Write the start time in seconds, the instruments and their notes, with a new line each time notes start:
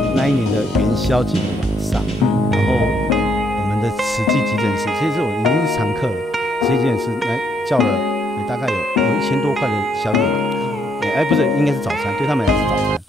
Already playing: tuba A#1, upright piano G#2 G#3 D#4 C5 D5 D#5, clean electric guitar D#5
0.02 snare
0.16 snare, closed hi-hat
0.46 tuba F#1, upright piano G#2, open hi-hat
0.75 tuba G#1, upright piano G#3 D#4 C5, kick, closed hi-hat
1.04 kick, closed hi-hat
1.19 tuba G#1
1.34 snare, closed hi-hat
1.63 tuba G#1, kick, closed hi-hat
1.92 kick, snare
2.07 snare
2.21 tuba G#1, upright piano G#3 D#4 G#4 A#5, high tom
2.36 high tom
2.51 clean electric guitar A#4, upright piano G#5, mid tom
2.66 mid tom
2.80 upright piano D#5, floor tom
2.95 floor tom
3.10 upright piano G#2 G#3 C4 D#4 C5, clean electric guitar G#4
3.99 clean electric guitar C5
4.27 upright piano G#3 C4 D#4 D#5, clean electric guitar C5
4.58 clean electric guitar A#4
4.87 clean electric guitar G#4
5.44 upright piano D#3 A#3 F4 F#4 D#5, clean electric guitar A#4
6.34 clean electric guitar A#4
6.61 upright piano A#3 F4 F#4 G#4
7.22 clean electric guitar A#4
7.79 upright piano G#3 C#4 F#4 C5, clean electric guitar G#4
7.85 upright piano C#5
8.68 clean electric guitar C5
8.96 upright piano G#3 C#4 F#4 C#5, clean electric guitar A#4
9.56 clean electric guitar G#4
10.13 upright piano C#3 G#3 D#4 F4 C#5, clean electric guitar A#4
10.79 clean electric guitar G#4
11.02 clean electric guitar A#4
11.31 upright piano G#3 D#4 F4 C5
11.37 upright piano C#5
11.90 clean electric guitar A#4
12.47 tuba G#1, upright piano G#2 C4 D#4 G#4 D#5, clean electric guitar G#4, violin section C5 C6, kick, closed hi-hat
12.77 closed hi-hat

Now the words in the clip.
那一年的元宵节的晚上，嗯，然后我们的慈济急诊室，其实我已经是常客了，慈济急诊室来叫了，哎，大概有有一千多块的宵夜吧，嗯，哎哎，不是，应该是早餐，对他们来讲是早餐。